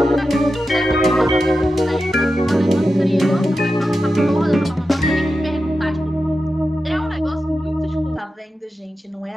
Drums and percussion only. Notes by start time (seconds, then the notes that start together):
0.31 hi-hat pedal, ride
0.54 ride
0.67 snare, ride
0.91 kick
1.04 hi-hat pedal, ride
1.27 kick
1.41 ride
1.63 kick
1.77 hi-hat pedal, ride
2.01 ride
2.13 ride
2.48 hi-hat pedal, ride
2.71 ride
3.20 hi-hat pedal, ride
3.44 ride
3.57 ride
3.80 snare
3.93 hi-hat pedal, ride
4.15 ride
4.29 high tom
4.41 high tom
4.53 high tom
4.65 hi-hat pedal, mid tom
4.77 mid tom
4.90 snare
5.01 kick, crash